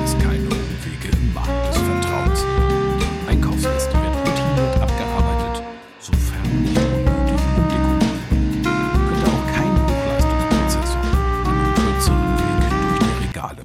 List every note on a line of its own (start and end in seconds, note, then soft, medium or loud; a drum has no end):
0.00 0.48 C2 medium
0.00 0.17 D#3 medium
0.00 0.18 G#3 medium
0.00 0.18 A#3 medium
0.00 0.19 C4 medium
0.00 0.20 D#4 loud
0.00 0.19 G4 medium
0.08 cross-stick soft
0.08 shaker soft
0.18 0.58 D#3 medium
0.18 0.58 G#3 medium
0.18 0.59 A#3 medium
0.18 0.59 C4 medium
0.18 0.59 G4 medium
0.18 kick loud
0.18 ride medium
0.18 shaker soft
0.39 high conga medium
0.39 shaker soft
0.51 1.10 B1 medium
0.51 cross-stick loud
0.51 hi-hat pedal medium
0.51 ride medium
0.51 shaker medium
0.70 high conga medium
0.70 shaker soft
0.81 ride medium
0.81 low conga medium
0.81 shaker soft
1.01 ride soft
1.01 shaker medium
1.12 1.73 A#1 loud
1.12 kick loud
1.12 ride medium
1.12 shaker medium
1.33 shaker soft
1.44 1.73 C#4 medium
1.44 ride medium
1.44 high conga soft
1.44 shaker soft
1.63 cross-stick soft
1.63 ride soft
1.63 shaker soft
1.72 2.00 C#3 medium
1.72 1.79 E4 medium
1.72 hi-hat pedal medium
1.72 ride medium
1.72 shaker medium
1.76 2.35 F2 medium
1.76 2.00 G#3 medium
1.76 2.00 A#3 medium
1.76 2.01 C4 medium
1.76 2.29 F4 loud
1.76 2.01 F4 medium
1.76 cross-stick loud
1.96 shaker soft
2.07 ride medium
2.07 low conga medium
2.07 shaker soft
2.26 3.32 G4 loud
2.26 kick medium
2.26 ride soft
2.26 high conga soft
2.26 shaker soft
2.38 2.98 C2 loud
2.38 ride medium
2.38 shaker medium
2.58 kick medium
2.58 cross-stick soft
2.58 shaker medium
2.68 3.16 D#3 medium
2.68 3.16 G3 medium
2.68 3.17 A#3 medium
2.68 3.17 C4 medium
2.68 3.17 G4 medium
2.68 ride medium
2.68 shaker soft
2.90 high conga medium
2.90 shaker soft
3.00 3.31 D2 medium
3.00 cross-stick medium
3.00 hi-hat pedal medium
3.00 ride medium
3.00 shaker medium
3.21 high conga medium
3.21 shaker soft
3.30 4.22 C#2 medium
3.30 3.62 C#3 medium
3.30 3.63 F3 medium
3.30 3.63 G#3 medium
3.30 3.63 C4 medium
3.30 3.64 D#4 medium
3.30 kick medium
3.30 ride medium
3.30 low conga medium
3.30 shaker soft
3.52 ride soft
3.52 shaker soft
3.63 3.92 C4 loud
3.63 ride medium
3.63 shaker medium
3.83 shaker soft
3.93 4.15 D#4 medium
3.93 kick medium
3.93 cross-stick soft
3.93 ride medium
3.93 high conga soft
3.93 shaker soft
4.14 4.56 C#4 loud
4.14 cross-stick soft
4.14 shaker soft
4.25 4.85 C2 medium
4.25 cross-stick loud
4.25 hi-hat pedal medium
4.25 ride medium
4.25 shaker medium
4.46 shaker soft
4.56 4.89 C4 medium
4.56 ride medium
4.56 low conga medium
4.56 shaker soft
4.76 kick medium
4.76 ride soft
4.76 high conga soft
4.76 shaker soft
4.87 5.48 A#1 medium
4.87 5.82 A#3 medium
4.87 ride medium
4.87 shaker medium
5.08 shaker soft
5.19 kick loud
5.19 ride medium
5.19 shaker soft
5.39 ride soft
5.39 high conga medium
5.39 shaker soft
6.13 6.73 A#1 loud
6.13 kick loud
6.13 ride medium
6.13 shaker medium
6.33 shaker soft
6.42 7.06 C3 medium
6.42 7.06 D#3 medium
6.42 7.05 G3 medium
6.42 7.07 A#3 medium
6.42 6.53 D4 medium
6.42 ride medium
6.42 high conga soft
6.42 shaker soft
6.51 7.06 D#4 medium
6.64 snare soft
6.64 shaker soft
6.75 7.05 C2 medium
6.75 7.00 C4 medium
6.75 snare loud
6.75 hi-hat pedal medium
6.75 ride medium
6.75 low conga medium
6.75 shaker medium
6.95 high conga medium
6.95 shaker soft
7.03 7.38 A#1 loud
7.03 7.60 C#3 medium
7.03 7.60 F3 medium
7.03 7.60 G3 medium
7.03 7.08 C4 medium
7.03 7.60 C4 medium
7.03 7.35 C#4 loud
7.03 kick medium
7.03 low conga medium
7.03 shaker soft
7.07 7.61 D#4 medium
7.07 ride medium
7.27 ride soft
7.27 high conga soft
7.27 shaker soft
7.34 7.39 D4 medium
7.34 8.31 D#4 medium
7.34 shaker medium
7.38 7.97 C2 medium
7.38 ride medium
7.57 kick medium
7.57 shaker soft
7.68 8.17 F3 medium
7.68 8.17 G3 medium
7.68 8.17 C4 medium
7.68 8.16 C#4 medium
7.68 8.17 D#4 medium
7.68 ride medium
7.68 shaker soft
7.89 high conga medium
7.89 shaker soft
8.00 snare medium
8.00 hi-hat pedal medium
8.00 ride medium
8.00 shaker medium
8.20 shaker soft
8.30 9.26 A#1 medium
8.30 8.85 C#3 medium
8.30 8.85 G#3 medium
8.30 8.85 A#3 medium
8.30 8.85 C4 medium
8.30 8.86 D#4 medium
8.30 kick medium
8.30 ride medium
8.30 low conga medium
8.30 shaker soft
8.51 ride soft
8.51 shaker medium
8.63 8.98 F4 loud
8.63 ride medium
8.63 shaker medium
8.83 shaker soft
8.93 9.41 C#3 medium
8.93 9.41 G#3 medium
8.93 9.41 A#3 medium
8.93 9.42 C4 medium
8.93 9.42 F4 medium
8.93 9.29 G4 loud
8.93 kick medium
8.93 ride medium
8.93 high conga soft
8.93 shaker soft
9.14 snare soft
9.14 ride soft
9.14 shaker soft
9.24 9.55 C2 medium
9.24 9.91 D#4 loud
9.24 snare loud
9.24 hi-hat pedal medium
9.24 ride medium
9.24 low conga medium
9.24 shaker medium
9.45 high conga medium
9.45 shaker soft
9.55 9.86 C#2 medium
9.55 9.80 C#3 medium
9.55 9.81 F3 medium
9.55 9.81 G#3 medium
9.55 9.81 C4 medium
9.55 9.82 F4 medium
9.55 ride medium
9.55 low conga medium
9.55 shaker soft
9.76 kick medium
9.76 ride soft
9.76 high conga soft
9.76 shaker medium
9.88 10.48 A#1 loud
9.88 10.22 C#4 loud
9.88 ride medium
9.88 shaker medium
10.09 shaker medium
10.19 10.84 D#4 loud
10.19 kick loud
10.19 ride medium
10.19 shaker soft
10.39 ride soft
10.39 high conga medium
10.39 shaker soft
10.49 11.10 B1 medium
10.49 10.75 C#3 medium
10.49 10.75 F3 medium
10.49 10.75 G#3 medium
10.49 10.75 C4 medium
10.49 10.76 F4 medium
10.49 snare loud
10.49 hi-hat pedal medium
10.49 ride medium
10.49 shaker medium
10.70 shaker soft
10.82 11.15 F4 medium
10.82 ride medium
10.82 low conga medium
10.82 shaker soft
11.02 snare soft
11.02 ride soft
11.02 shaker medium
11.13 11.73 A#1 loud
11.13 11.44 G4 loud
11.13 kick loud
11.13 ride medium
11.13 shaker medium
11.33 shaker soft
11.43 11.68 C3 medium
11.43 11.68 D#3 medium
11.43 11.69 G3 medium
11.43 11.69 A#3 medium
11.43 11.69 D#4 medium
11.43 12.08 G4 loud
11.43 ride medium
11.43 high conga soft
11.43 shaker soft
11.65 ride soft
11.65 shaker soft
11.75 12.06 C2 medium
11.75 snare loud
11.75 hi-hat pedal medium
11.75 ride medium
11.75 low conga medium
11.75 shaker medium
11.95 high conga medium
11.95 shaker soft
12.05 12.37 A#1 loud
12.05 12.60 C#3 medium
12.05 12.60 F3 medium
12.05 12.60 G3 medium
12.05 12.61 C4 medium
12.05 12.61 D#4 medium
12.05 12.69 F4 loud
12.05 kick loud
12.05 ride medium
12.05 low conga medium
12.05 shaker soft
12.27 high conga soft
12.27 shaker medium
12.38 13.01 G1 medium
12.38 ride medium
12.38 shaker medium
12.58 kick medium
12.58 snare soft
12.58 shaker soft
12.68 12.93 C#3 medium
12.68 12.94 F3 medium
12.68 12.94 G3 medium
12.68 12.94 C4 medium
12.68 12.95 D#4 medium
12.68 13.29 G4 loud
12.68 ride medium
12.68 shaker soft
12.89 ride soft
12.89 high conga medium
12.89 shaker soft
13.00 13.30 B1 medium
13.00 snare loud
13.00 hi-hat pedal medium
13.00 ride medium
13.00 shaker medium
13.21 shaker soft